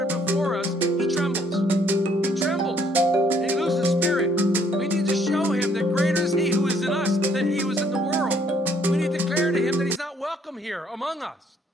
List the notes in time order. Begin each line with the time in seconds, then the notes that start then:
Already playing: C5 D5
0.10 F3, maracas
0.27 F3 G4, maracas
0.45 C5
0.64 F3, maracas
0.81 F4 B4, maracas
1.00 C4 G4
1.16 F3, maracas
1.35 A4, maracas
1.52 G3 D5
1.70 G3 D5, maracas
1.88 G4, maracas
2.06 G4 A4
2.24 C4, maracas
2.41 C4 D5, maracas
2.59 G5
2.77 C4, maracas
2.95 C5 F5, maracas
3.14 G4 D5
3.30 C4, maracas
3.49 G4, maracas
3.66 F3 C5
3.83 F3 C5, maracas
4.02 F4, maracas
4.19 F4 G4
4.37 G3, maracas
4.55 G3 A4, maracas
4.73 D5
4.91 G3, maracas
5.08 G4 C5, maracas
5.27 D4 A4
5.44 G3, maracas
5.62 G4, maracas
5.80 F3 C5
5.97 F3 C5, maracas
6.16 F4, maracas
6.33 F4 G4
6.52 G3, maracas
6.69 G3 A4, maracas
6.87 D5
7.05 G3, maracas
7.22 G4 C5, maracas
7.41 D4 A4
7.58 G3, maracas
7.77 D5, maracas
7.94 C4 G5
8.13 C4 G5, maracas
8.30 C5, maracas
8.48 C5 D5
8.66 F3, maracas
8.84 F3 G4, maracas
9.02 C5
9.19 F3, maracas
9.36 F4 B4, maracas
9.55 C4 G4
9.73 F3, maracas
9.90 A4, maracas